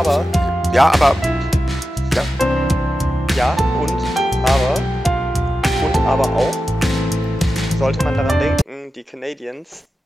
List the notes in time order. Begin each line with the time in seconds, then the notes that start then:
Already playing: G3 G#3 F4 G4 G#4 G5 G#5
0.05 F2, closed hi-hat
0.33 F2 F4 F5, kick, closed hi-hat
0.63 F2, closed hi-hat, floor tom
0.93 G2, kick, snare, clap, closed hi-hat
1.09 floor tom
1.22 B1 E4 E5, closed hi-hat
1.52 C2, kick, closed hi-hat
1.68 snare
1.82 closed hi-hat
1.96 C2, closed hi-hat
2.12 C2, kick, snare, clap, closed hi-hat
2.39 C2 E3 C4 D4 C5, closed hi-hat
2.70 C2, kick, closed hi-hat
3.00 C2, closed hi-hat, floor tom
3.29 D2, kick, snare, clap, closed hi-hat
3.44 floor tom
3.57 B1 F3 A3 B3 A4 A5, kick, closed hi-hat
3.88 closed hi-hat
4.03 snare
4.16 G4 G5, closed hi-hat
4.31 B1, closed hi-hat
4.47 B1, kick, snare, clap, closed hi-hat
4.75 B1, closed hi-hat
5.05 B1 F4 F5, kick, closed hi-hat
5.34 B1, closed hi-hat, floor tom
5.63 B1 G4 G5, kick, snare, clap, closed hi-hat
5.79 floor tom
5.94 A1 E3 A3 C4 A4 A5, kick, closed hi-hat
6.24 closed hi-hat
6.38 snare
6.53 closed hi-hat
6.68 A1, closed hi-hat
6.82 A1 E3 A3 C4, kick, snare, clap, closed hi-hat
7.11 A1, closed hi-hat
7.41 A1, kick, snare, closed hi-hat
7.56 snare, closed hi-hat
7.70 A1, closed hi-hat, high tom
7.86 high tom
7.99 A1 C4 C5, kick, closed hi-hat, mid tom
8.15 mid tom
8.29 F1 D4 D5, closed hi-hat, floor tom
8.44 floor tom
8.59 open hi-hat, crash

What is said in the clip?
Aber, ja, aber. Ja. Ja, und aber. Und aber auch sollte man daran denken, die Canadiens